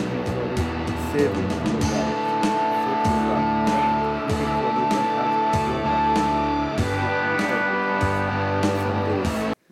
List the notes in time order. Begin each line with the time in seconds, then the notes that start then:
Already playing: B1 E2 B2 E3 G3 B3 E4 G4
0.26 kick, open hi-hat
0.55 E2 B2 E3 G3 B3 E4, kick, open hi-hat
0.59 E4 G4
0.87 kick, open hi-hat
1.19 G2 B3, snare, open hi-hat
1.35 F#2, snare
1.50 E2 E4, snare, open hi-hat
1.64 D2, snare
1.80 D2 D3 E3 A3 D4 E4 A4 E5 D6, kick, open hi-hat, crash
2.09 A3 E4 A4
2.28 snare
2.41 D3 E3 A3 E4 A4, snare, open hi-hat
2.72 A3 E4 A4
3.05 D2 A4, kick, open hi-hat
3.35 D2 A3 E4 A4
3.67 D3 A3 E4 A4, snare, open hi-hat
3.99 A3
4.30 D2 D3 E3 A3 E4 A4, kick, open hi-hat
4.60 A3 E4 A4
4.76 snare
4.91 D3 E3 A3 E4 A4, snare, open hi-hat
5.22 A3 E4 A4
5.53 D2 A4, kick, open hi-hat
5.84 D2 E4 A4
5.88 A3
6.14 D3 A3 E4 A4, snare, open hi-hat
6.49 A3
6.76 G1 G2 D3 G3 B3 D4 G4 B4 G5, kick, open hi-hat
6.80 B4
7.09 G3 B3 D4 G4
7.37 G3 B3 D4 G4, snare, open hi-hat
7.68 G3 B3 D4 G4
8.01 G1 G4, kick, open hi-hat
8.29 G1 G3 B3 D4 G4
8.60 G3 B3 D4 G4, snare, open hi-hat
8.95 B3
9.23 A1 A2 E3 A3 C#4 E4 A4 E5 C#6, kick, open hi-hat